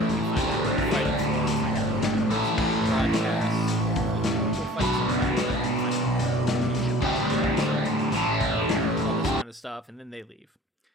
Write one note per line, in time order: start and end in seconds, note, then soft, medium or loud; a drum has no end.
0.00 0.35 A2 loud
0.00 0.35 E3 medium
0.00 0.37 A3 loud
0.00 0.36 C#4 loud
0.00 0.36 E4 loud
0.00 4.77 G4 medium
0.00 0.42 A4 loud
0.00 0.36 E5 medium
0.00 2.27 A5 medium
0.00 0.36 C#6 medium
0.09 0.21 E1 loud
0.09 closed hi-hat medium
0.36 0.48 D1 loud
0.36 2.29 D2 medium
0.36 2.28 A2 medium
0.36 2.30 D3 loud
0.36 2.30 G3 medium
0.36 2.31 C4 loud
0.36 2.30 D5 medium
0.36 2.30 C6 medium
0.36 kick loud
0.36 closed hi-hat loud
0.51 closed hi-hat medium
0.64 0.88 A1 loud
0.64 closed hi-hat medium
0.78 kick medium
0.78 closed hi-hat soft
0.91 1.16 D2 medium
0.91 snare loud
0.91 closed hi-hat loud
1.05 kick medium
1.05 closed hi-hat soft
1.19 1.55 D2 medium
1.19 closed hi-hat medium
1.33 closed hi-hat medium
1.47 closed hi-hat loud
1.61 1.73 D1 medium
1.74 2.22 G1 medium
1.74 closed hi-hat medium
2.02 snare loud
2.02 closed hi-hat loud
2.17 closed hi-hat soft
2.29 2.42 A1 loud
2.29 4.51 A2 loud
2.29 4.51 E3 loud
2.29 4.51 A3 loud
2.29 4.52 C#4 loud
2.29 4.52 E4 loud
2.29 4.52 A4 loud
2.29 4.79 E5 medium
2.29 closed hi-hat medium
2.34 4.80 A5 medium
2.34 4.80 C#6 medium
2.45 closed hi-hat soft
2.58 2.70 A1 loud
2.58 kick loud
2.58 crash medium
2.72 closed hi-hat soft
2.85 3.09 E1 loud
2.85 closed hi-hat medium
3.00 kick medium
3.13 3.37 A2 loud
3.13 snare loud
3.13 closed hi-hat loud
3.40 3.77 A2 loud
3.40 closed hi-hat medium
3.54 closed hi-hat soft
3.68 closed hi-hat loud
3.81 3.94 A1 medium
3.96 4.45 E1 medium
3.96 kick medium
3.96 closed hi-hat medium
4.24 snare loud
4.24 closed hi-hat loud
4.52 4.64 F#1 medium
4.52 snare soft
4.52 closed hi-hat medium
4.79 4.93 B1 loud
4.79 7.00 B2 medium
4.79 7.01 F#3 medium
4.79 7.01 B3 medium
4.79 7.02 D4 medium
4.79 7.01 F#4 medium
4.79 7.02 F#4 loud
4.79 7.02 B4 loud
4.79 8.11 D5 medium
4.79 7.01 B5 medium
4.79 7.01 D6 medium
4.79 kick loud
4.79 closed hi-hat loud
4.94 closed hi-hat soft
5.08 5.32 F#1 loud
5.08 closed hi-hat medium
5.22 kick loud
5.22 closed hi-hat soft
5.37 5.61 B2 medium
5.37 snare loud
5.37 closed hi-hat loud
5.50 kick medium
5.50 closed hi-hat soft
5.64 6.00 B2 medium
5.64 closed hi-hat medium
5.78 closed hi-hat soft
5.91 closed hi-hat loud
6.06 6.18 B1 medium
6.19 6.68 F#1 medium
6.19 closed hi-hat medium
6.47 snare loud
6.47 closed hi-hat loud
6.61 closed hi-hat soft
6.75 6.87 C2 medium
6.75 snare soft
6.75 closed hi-hat medium
6.88 closed hi-hat soft
7.01 8.11 D2 medium
7.01 7.14 D2 medium
7.01 8.12 A2 medium
7.01 8.13 D3 medium
7.01 8.16 G3 loud
7.01 9.42 G4 medium
7.01 9.42 A5 medium
7.01 8.13 C6 medium
7.01 kick loud
7.01 crash loud
7.05 8.13 C4 loud
7.15 closed hi-hat soft
7.30 7.54 A1 medium
7.30 closed hi-hat medium
7.44 kick medium
7.57 7.82 D3 medium
7.57 snare loud
7.57 closed hi-hat loud
7.85 8.09 D3 medium
7.85 closed hi-hat medium
7.99 closed hi-hat soft
8.12 8.25 A1 loud
8.12 9.23 A2 loud
8.12 9.24 E3 medium
8.12 9.25 A3 medium
8.12 9.25 E5 medium
8.12 9.24 C#6 medium
8.12 closed hi-hat loud
8.16 9.25 C#4 loud
8.16 9.25 E4 loud
8.16 9.30 A4 loud
8.27 8.39 A1 loud
8.40 8.89 E1 medium
8.40 kick medium
8.40 closed hi-hat medium
8.69 snare loud
8.69 closed hi-hat medium
8.97 9.09 E1 loud
8.97 closed hi-hat medium
9.24 9.36 D1 medium
9.24 9.42 D2 medium
9.24 9.42 A2 medium
9.24 9.42 D3 medium
9.24 9.42 G3 medium
9.24 9.42 D5 medium
9.24 9.42 C6 loud
9.24 kick loud
9.24 closed hi-hat loud
9.28 9.42 C4 loud
9.38 closed hi-hat soft